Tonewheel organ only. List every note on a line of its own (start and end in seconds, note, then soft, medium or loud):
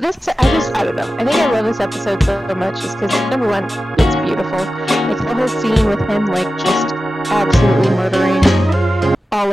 0.42 3.94 A#2 medium
0.42 3.95 C#4 soft
0.42 3.95 F4 medium
0.42 3.95 G#4 medium
4.00 7.51 D#3 medium
4.00 7.51 C#4 medium
4.00 7.51 F#4 medium
4.00 7.51 A#4 medium
7.54 7.93 C#3 soft
7.54 7.94 G#3 soft
7.54 7.94 C4 medium
8.14 8.42 C#4 medium
8.44 8.72 D#4 medium
8.69 8.72 E4 medium
8.74 9.15 F4 medium
9.02 9.15 C#3 soft
9.02 9.15 G#3 soft
9.02 9.15 C4 medium